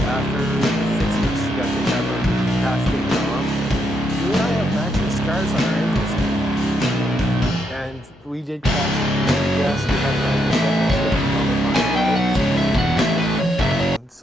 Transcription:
0.00 fingered electric bass C#1, distorted electric guitar C#2 G#2 C#3
0.39 open hi-hat
0.61 fingered electric bass A1, distorted electric guitar A2 E3 A3, snare, open hi-hat
1.00 fingered electric bass G#1, distorted electric guitar G#2 D#3 G#3, kick, open hi-hat
1.14 snare
1.23 fingered electric bass C#1, distorted electric guitar C#2 G#2 C#3, kick, open hi-hat
1.63 open hi-hat
1.85 fingered electric bass B1, distorted electric guitar B2 F#3 B3, snare, open hi-hat
2.23 fingered electric bass B1, distorted electric guitar B2 F#3 B3, kick, open hi-hat
2.47 open hi-hat
2.85 fingered electric bass C#1, distorted electric guitar C#2 G#2 C#3, kick, open hi-hat
3.09 snare, open hi-hat
3.49 open hi-hat
3.71 fingered electric bass C#1, distorted electric guitar C#2 G#2 C#3, kick, open hi-hat
4.10 open hi-hat
4.32 fingered electric bass F#1, distorted electric guitar F#2 C#3 F#3, snare, open hi-hat
4.71 fingered electric bass C#1, distorted electric guitar C#2 G#2, open hi-hat
4.94 fingered electric bass C#1, distorted electric guitar C#2 G#2 C#3, kick, open hi-hat
5.33 open hi-hat
5.56 fingered electric bass A1, distorted electric guitar A2 E3 A3, snare, open hi-hat
5.95 fingered electric bass G#1, distorted electric guitar G#2 D#3 G#3, kick, open hi-hat
6.18 fingered electric bass C#1, distorted electric guitar C#2 G#2 C#3, kick, open hi-hat
6.57 open hi-hat
6.80 fingered electric bass B1, distorted electric guitar B2 F#3 B3, snare, open hi-hat
7.18 fingered electric bass B1, distorted electric guitar B2 F#3 B3, kick, open hi-hat
7.42 kick, crash
8.65 fingered electric bass C#1, distorted electric guitar C#2 G#2 C#3, kick, crash
9.27 fingered electric bass F#1, distorted electric guitar F#2 C#3 F#3, lead electric guitar C#5, snare, open hi-hat
9.66 fingered electric bass C#1, distorted electric guitar C#2 G#2, lead electric guitar B4
9.89 fingered electric bass C#1, distorted electric guitar C#2 G#2 C#3, kick, open hi-hat
10.50 fingered electric bass A1, distorted electric guitar A2 E3 A3, lead electric guitar E5, snare, open hi-hat
10.89 fingered electric bass G#1, distorted electric guitar G#2 D#3 G#3, lead electric guitar C#5, kick, snare
11.12 fingered electric bass C#1, distorted electric guitar C#2 G#2 C#3, kick, open hi-hat
11.74 fingered electric bass B1, distorted electric guitar B2 F#3 B3, lead electric guitar G#5, snare, open hi-hat
11.96 lead electric guitar G5
12.15 lead electric guitar F#5
12.35 fingered electric bass C#1, distorted electric guitar C#2 G#2 C#3, lead electric guitar C#5, kick, open hi-hat
12.57 lead electric guitar E5
12.74 fingered electric bass E1, distorted electric guitar E2 B2 E3, lead electric guitar F#5, kick
12.97 fingered electric bass A1, distorted electric guitar A2 E3 A3, lead electric guitar E5, snare, open hi-hat
13.18 lead electric guitar B4
13.37 lead electric guitar C#5, muted distorted electric guitar stroke, muted fingered electric bass stroke
13.59 fingered electric bass F#1, distorted electric guitar F#2 C#3 F#3, lead electric guitar E5, kick, open hi-hat
13.81 lead electric guitar C#5

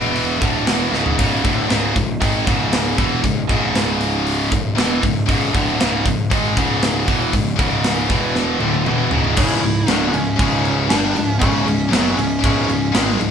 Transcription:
Already playing: picked electric bass E1, distorted electric guitar E2 B2 E3
0.16 open hi-hat
0.38 picked electric bass D1, distorted electric guitar D2 A2 D3, kick
0.42 open hi-hat
0.66 picked electric bass E1, distorted electric guitar E2 B2 E3, snare, open hi-hat
0.90 picked electric bass C#1, distorted electric guitar C#2 G#2 C#3, snare
1.06 floor tom
1.17 picked electric bass C#1, distorted electric guitar C#2 G#2 C#3, kick, open hi-hat
1.43 picked electric bass D1, distorted electric guitar D2 A2 D3, kick, open hi-hat
1.66 picked electric bass C#1, distorted electric guitar C#2 G#2 C#3, open hi-hat
1.70 snare
1.94 picked electric bass C#1, distorted electric guitar C#2 G#2, kick, open hi-hat
2.20 picked electric bass G#1, distorted electric guitar G#2 D#3 G#3, kick, open hi-hat
2.45 picked electric bass C#1, distorted electric guitar C#2 G#2 C#3, kick, open hi-hat
2.73 snare, open hi-hat
2.97 picked electric bass E1, distorted electric guitar E2 B2 E3, kick, open hi-hat
3.24 picked electric bass C#1, distorted electric guitar C#2 G#2, kick, open hi-hat
3.49 picked electric bass C#1, distorted electric guitar C#2 G#2 C#3, kick, open hi-hat
3.75 snare, open hi-hat
4.01 open hi-hat
4.27 open hi-hat
4.52 picked electric bass C#1, distorted electric guitar C#2 G#2, kick, open hi-hat
4.75 picked electric bass E1, distorted electric guitar E2 B2 E3, snare, open hi-hat
5.01 picked electric bass C#1, distorted electric guitar C#2 G#2, kick, open hi-hat
5.26 picked electric bass C#1, distorted electric guitar C#2 G#2 C#3, kick, open hi-hat
5.52 picked electric bass D1, distorted electric guitar D2 A2 D3, kick, open hi-hat
5.79 picked electric bass C#1, distorted electric guitar C#2 G#2 C#3, snare, open hi-hat
6.04 picked electric bass C#1, distorted electric guitar C#2 G#2, kick, open hi-hat
6.30 picked electric bass G#1, distorted electric guitar G#2 D#3 G#3, kick, open hi-hat
6.56 picked electric bass C#1, distorted electric guitar C#2 G#2 C#3, kick, open hi-hat
6.83 snare, open hi-hat
7.06 picked electric bass E1, distorted electric guitar E2 B2 E3, kick, open hi-hat
7.32 picked electric bass C#1, distorted electric guitar C#2 G#2, kick, open hi-hat
7.56 picked electric bass C#1, distorted electric guitar C#2 G#2 C#3, kick, open hi-hat
7.84 snare, open hi-hat
8.07 picked electric bass E1, distorted electric guitar E2 B2 E3, kick, open hi-hat
8.36 snare
8.59 picked electric bass D1, distorted electric guitar D2 A2 D3, high tom
8.74 high tom
8.84 picked electric bass E1, distorted electric guitar E2 B2 E3, mid tom
9.10 picked electric bass C#1, distorted electric guitar C#2 G#2 C#3, floor tom
9.24 floor tom
9.34 picked electric bass C#1, distorted electric guitar C#2 G#2 C#3, kick, crash
9.38 lead electric guitar E4
9.62 picked electric bass C#1, distorted electric guitar C#2 G#2, crash
9.87 picked electric bass D1, distorted electric guitar D2 A2 D3, lead electric guitar D4, snare, crash
10.08 lead electric guitar B3
10.12 picked electric bass C#1, distorted electric guitar C#2 G#2, lead electric guitar C#4, crash
10.36 picked electric bass C#1, distorted electric guitar C#2 G#2 C#3, kick, crash
10.65 crash
10.89 picked electric bass G1, distorted electric guitar G2 D3 G3, lead electric guitar D4, snare, crash
11.14 picked electric bass C#1, distorted electric guitar C#2 G#2, crash
11.39 picked electric bass C#1, distorted electric guitar C#2 G#2 C#3, lead electric guitar C#4, kick, crash
11.64 picked electric bass C#1, distorted electric guitar C#2 G#2, crash
11.89 distorted electric guitar F#2 C#3 F#3, lead electric guitar B3
11.93 picked electric bass F#1, snare, crash
12.11 distorted electric guitar C#2 G#2, lead electric guitar B3
12.17 picked electric bass C#1, overdriven electric guitar C#2, lead electric guitar C#4, crash
12.39 distorted electric guitar C#2 G#2 C#3
12.44 picked electric bass C#1, overdriven electric guitar C#2 C#3, kick, crash
12.67 picked electric bass C#1, distorted electric guitar C#2 G#2, crash
12.92 picked electric bass G#1, distorted electric guitar G#2 D#3 G#3, snare, crash
13.18 picked electric bass C#1, distorted electric guitar C#2 G#2, crash

